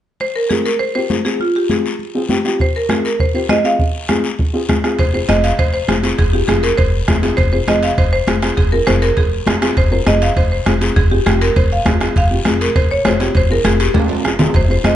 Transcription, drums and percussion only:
0.20 high conga, long guiro
0.51 high conga, short guiro
0.66 short guiro
0.80 high conga, long guiro
1.10 high conga, short guiro
1.25 short guiro
1.40 high conga, long guiro
1.70 high conga, short guiro
1.86 short guiro
1.99 high conga, long guiro
2.29 high conga, short guiro
2.45 short guiro
2.60 bombo low, high conga, long guiro
2.89 bombo rim, high conga, short guiro
3.05 short guiro
3.19 bombo low, high conga, long guiro
3.49 bombo rim, high conga, short guiro
3.65 short guiro
3.79 bombo low, high conga, long guiro
4.09 bombo rim, high conga, short guiro
4.24 short guiro
4.39 bombo low, high conga, long guiro
4.69 bombo low, bombo rim, high conga, short guiro
4.84 bombo rim, short guiro
4.99 bombo low, high conga, high timbale, long guiro
5.29 bombo rim, high conga, high timbale, short guiro
5.44 high timbale, short guiro
5.59 bombo low, high conga, high timbale, long guiro
5.88 bombo rim, high conga, high timbale, short guiro
6.04 high timbale, short guiro
6.18 bombo low, high conga, high timbale, long guiro
6.48 bombo rim, high conga, high timbale, short guiro
6.63 high timbale, short guiro
6.78 bombo low, high conga, high timbale, long guiro
7.08 bombo low, bombo rim, high conga, high timbale, low timbale, short guiro
7.23 high timbale, short guiro
7.38 bombo low, high conga, high timbale, long guiro
7.68 bombo rim, high conga, high timbale, short guiro
7.83 high timbale, short guiro
7.97 bombo low, high conga, high timbale, long guiro
8.27 bombo rim, high conga, high timbale, short guiro
8.42 bombo rim, high timbale, short guiro
8.57 bombo low, high conga, high timbale, long guiro
8.87 bombo rim, high conga, high timbale, short guiro
9.02 high timbale, short guiro
9.17 bombo low, high conga, high timbale, long guiro
9.47 bombo rim, high conga, high timbale, low timbale, short guiro
9.62 bombo rim, high timbale, short guiro
9.77 bombo low, high timbale, long guiro
10.07 bombo rim, high conga, high timbale, short guiro
10.22 high timbale, short guiro
10.36 bombo low, high conga, high timbale, long guiro
10.66 bombo rim, high conga, high timbale, short guiro
10.81 high timbale, short guiro
10.96 bombo low, high conga, high timbale, long guiro
11.26 bombo rim, high conga, high timbale, short guiro
11.41 high timbale, short guiro
11.56 bombo low, high conga, high timbale, long guiro
11.86 bombo low, bombo rim, high conga, high timbale, low timbale, short guiro
12.01 bombo rim, high timbale, short guiro
12.16 bombo low, high conga, high timbale, long guiro
12.45 bombo rim, high conga, high timbale, short guiro
12.61 high timbale, short guiro
12.76 bombo low, high conga, high timbale, long guiro
13.05 bombo rim, high conga, high timbale, low timbale, short guiro
13.20 high timbale, short guiro
13.35 bombo low, high conga, high timbale, long guiro
13.65 bombo rim, high conga, high timbale, short guiro
13.80 high timbale, short guiro
13.94 bombo low, high conga, high timbale, long guiro
14.09 low timbale
14.25 bombo rim, short guiro
14.39 low conga, low timbale, short guiro
14.54 bombo low, high conga, high timbale, long guiro
14.84 bombo rim, high conga, high timbale, short guiro

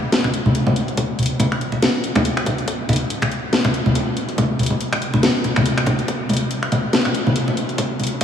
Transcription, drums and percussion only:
0.12 snare, closed hi-hat
0.24 finger snap, muted conga
0.34 closed hi-hat
0.46 high conga
0.55 closed hi-hat
0.67 muted conga
0.76 closed hi-hat
0.88 closed hi-hat
0.97 kick, closed hi-hat, muted conga
1.19 closed hi-hat, high conga
1.23 closed hi-hat
1.26 closed hi-hat
1.40 closed hi-hat, muted conga
1.52 finger snap
1.61 closed hi-hat
1.72 muted conga
1.82 snare, closed hi-hat
2.04 closed hi-hat
2.15 finger snap, muted conga, high conga
2.25 closed hi-hat
2.37 finger snap
2.46 kick, closed hi-hat, muted conga
2.58 closed hi-hat
2.68 kick, closed hi-hat
2.89 closed hi-hat, muted conga, high conga
2.93 closed hi-hat
2.96 closed hi-hat
3.10 closed hi-hat
3.22 finger snap, muted conga
3.32 closed hi-hat
3.53 snare, closed hi-hat
3.65 finger snap, muted conga
3.74 closed hi-hat
3.86 high conga
3.95 closed hi-hat, muted conga
4.17 closed hi-hat
4.29 closed hi-hat
4.38 kick, closed hi-hat, muted conga
4.59 closed hi-hat, high conga
4.63 closed hi-hat
4.66 closed hi-hat
4.70 muted conga
4.81 closed hi-hat
4.93 finger snap
5.02 closed hi-hat
5.14 muted conga
5.23 snare, closed hi-hat
5.44 closed hi-hat, muted conga
5.56 finger snap, high conga
5.66 closed hi-hat
5.78 finger snap
5.86 kick, closed hi-hat, muted conga
5.99 closed hi-hat
6.08 kick, closed hi-hat
6.29 closed hi-hat, muted conga, high conga
6.33 closed hi-hat
6.37 closed hi-hat
6.51 closed hi-hat
6.63 finger snap
6.72 closed hi-hat, muted conga
6.93 snare, closed hi-hat
7.05 finger snap, muted conga
7.15 closed hi-hat
7.27 high conga
7.36 closed hi-hat
7.48 muted conga
7.57 closed hi-hat
7.69 closed hi-hat
7.78 kick, closed hi-hat, muted conga
7.99 closed hi-hat, high conga
8.04 closed hi-hat
8.07 closed hi-hat

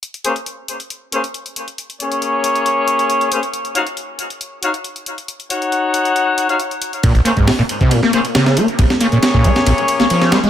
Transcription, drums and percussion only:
0.03 closed hi-hat
0.14 closed hi-hat
0.25 closed hi-hat
0.36 closed hi-hat
0.46 closed hi-hat
0.68 closed hi-hat
0.80 closed hi-hat
0.90 closed hi-hat
1.12 closed hi-hat
1.24 closed hi-hat
1.34 closed hi-hat
1.46 closed hi-hat
1.56 closed hi-hat
1.68 closed hi-hat
1.78 closed hi-hat
1.90 closed hi-hat
2.00 closed hi-hat
2.12 closed hi-hat
2.22 closed hi-hat
2.44 closed hi-hat
2.56 closed hi-hat
2.66 closed hi-hat
2.88 closed hi-hat
2.99 closed hi-hat
3.10 closed hi-hat
3.21 closed hi-hat
3.32 closed hi-hat
3.43 closed hi-hat
3.54 closed hi-hat
3.65 closed hi-hat
3.75 closed hi-hat
3.87 closed hi-hat
3.97 closed hi-hat
4.19 closed hi-hat
4.30 closed hi-hat
4.41 closed hi-hat
4.63 closed hi-hat
4.74 closed hi-hat
4.84 closed hi-hat
4.96 closed hi-hat
5.06 closed hi-hat
5.18 closed hi-hat
5.28 closed hi-hat
5.40 closed hi-hat
5.50 closed hi-hat
5.62 closed hi-hat
5.72 closed hi-hat
5.94 closed hi-hat
6.05 closed hi-hat
6.16 closed hi-hat
6.38 closed hi-hat
6.49 closed hi-hat
6.60 closed hi-hat
6.71 closed hi-hat
6.82 closed hi-hat
6.93 closed hi-hat
7.03 kick, closed hi-hat, ride
7.15 closed hi-hat
7.25 closed hi-hat, ride
7.37 kick, closed hi-hat
7.47 snare, closed hi-hat, open hi-hat
7.69 closed hi-hat, ride
7.81 kick, closed hi-hat
7.91 closed hi-hat, ride
8.03 snare
8.13 closed hi-hat, ride
8.25 closed hi-hat, ride
8.35 snare, closed hi-hat, ride
8.46 snare, closed hi-hat
8.57 closed hi-hat, ride
8.68 closed hi-hat
8.79 kick, closed hi-hat, ride
8.90 snare, closed hi-hat
9.01 closed hi-hat, ride
9.12 closed hi-hat
9.22 snare, closed hi-hat, ride
9.34 kick
9.44 kick, closed hi-hat, ride
9.56 snare, closed hi-hat
9.66 closed hi-hat, ride
9.78 ride
9.88 closed hi-hat, ride
10.00 snare, closed hi-hat
10.10 closed hi-hat, ride
10.22 snare, closed hi-hat
10.32 snare, closed hi-hat, ride
10.44 closed hi-hat

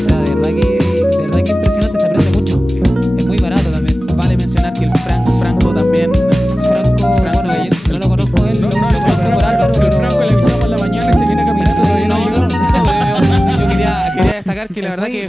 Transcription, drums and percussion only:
0.09 kick, closed hi-hat
0.26 closed hi-hat
0.44 closed hi-hat
0.62 kick, closed hi-hat
0.80 snare
0.97 closed hi-hat
1.12 closed hi-hat
1.32 closed hi-hat
1.46 closed hi-hat
1.64 kick, closed hi-hat
1.81 kick, closed hi-hat
2.00 closed hi-hat
2.19 snare
2.33 kick, closed hi-hat
2.50 closed hi-hat
2.69 closed hi-hat
2.85 kick, closed hi-hat
3.02 closed hi-hat
3.20 closed hi-hat
3.38 kick, closed hi-hat
3.56 snare
3.73 closed hi-hat
3.88 kick, closed hi-hat
4.08 closed hi-hat
4.22 closed hi-hat
4.40 closed hi-hat
4.57 kick, closed hi-hat
4.75 closed hi-hat
4.95 snare
5.09 kick, closed hi-hat
5.26 open hi-hat
5.45 closed hi-hat
5.61 kick, closed hi-hat
5.78 closed hi-hat
5.96 closed hi-hat
6.14 kick, closed hi-hat
6.32 snare
6.49 closed hi-hat
6.64 closed hi-hat
6.84 closed hi-hat
6.98 closed hi-hat
7.16 kick, closed hi-hat
7.33 kick, closed hi-hat
7.52 closed hi-hat
7.71 snare
7.85 kick, closed hi-hat
8.02 closed hi-hat
8.21 closed hi-hat
8.37 kick, closed hi-hat
8.54 closed hi-hat
8.71 closed hi-hat
8.90 kick, snare, closed hi-hat
9.08 snare
9.25 closed hi-hat
9.40 kick, closed hi-hat
9.60 closed hi-hat
9.74 closed hi-hat
9.91 closed hi-hat
10.10 closed hi-hat
10.27 closed hi-hat
10.47 snare
10.61 kick, closed hi-hat
10.78 closed hi-hat
10.97 snare, closed hi-hat
11.12 kick, closed hi-hat
11.29 closed hi-hat
11.47 closed hi-hat
11.66 kick, snare, closed hi-hat
11.83 snare
12.00 closed hi-hat
12.15 closed hi-hat
12.36 closed hi-hat
12.50 closed hi-hat
12.67 kick, closed hi-hat
12.85 kick, closed hi-hat
13.03 closed hi-hat
13.22 snare
13.37 kick, closed hi-hat
13.53 closed hi-hat
13.72 closed hi-hat
14.22 kick, snare, crash

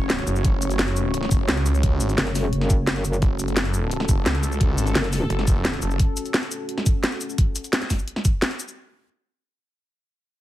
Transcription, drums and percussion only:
0.10 snare, closed hi-hat
0.19 closed hi-hat
0.27 closed hi-hat, shaker
0.36 shaker
0.45 kick, closed hi-hat
0.62 closed hi-hat, shaker
0.71 closed hi-hat, shaker
0.79 snare, closed hi-hat
0.88 closed hi-hat
0.97 closed hi-hat, shaker
1.14 closed hi-hat
1.23 snare
1.31 kick, closed hi-hat, shaker
1.49 snare, closed hi-hat
1.57 closed hi-hat
1.66 closed hi-hat, shaker
1.75 shaker
1.83 kick, closed hi-hat
2.01 closed hi-hat, shaker
2.09 closed hi-hat, shaker
2.18 snare, closed hi-hat
2.27 closed hi-hat
2.35 snare, open hi-hat, shaker
2.53 closed hi-hat
2.61 snare
2.70 kick, closed hi-hat, shaker
2.87 snare, closed hi-hat
2.96 closed hi-hat
3.05 closed hi-hat, shaker
3.13 shaker
3.22 kick, closed hi-hat
3.39 closed hi-hat, shaker
3.48 closed hi-hat, shaker
3.57 snare, closed hi-hat
3.65 closed hi-hat
3.74 closed hi-hat, shaker
3.91 closed hi-hat
4.00 snare
4.09 kick, closed hi-hat, shaker
4.26 snare, closed hi-hat
4.35 closed hi-hat
4.43 closed hi-hat, shaker
4.52 shaker
4.61 kick, closed hi-hat
4.78 closed hi-hat, shaker
4.87 closed hi-hat, shaker
4.95 snare, closed hi-hat
5.04 closed hi-hat
5.13 snare, open hi-hat, shaker
5.30 closed hi-hat
5.39 snare
5.47 kick, closed hi-hat, shaker
5.65 snare, closed hi-hat
5.74 closed hi-hat
5.82 closed hi-hat, shaker
5.91 shaker
5.99 kick, closed hi-hat
6.17 closed hi-hat, shaker
6.25 closed hi-hat, shaker
6.34 snare, closed hi-hat
6.43 closed hi-hat
6.51 closed hi-hat, shaker
6.69 closed hi-hat
6.78 snare
6.86 kick, closed hi-hat, shaker
7.04 snare, closed hi-hat
7.12 closed hi-hat
7.21 closed hi-hat, shaker
7.30 shaker
7.38 kick, closed hi-hat
7.56 closed hi-hat, shaker
7.64 closed hi-hat, shaker
7.73 snare, closed hi-hat
7.82 snare, closed hi-hat
7.90 kick, snare, open hi-hat, shaker
7.99 shaker
8.08 closed hi-hat
8.16 snare
8.25 kick, closed hi-hat, shaker
8.42 snare, closed hi-hat
8.51 closed hi-hat
8.60 closed hi-hat, shaker
8.68 shaker

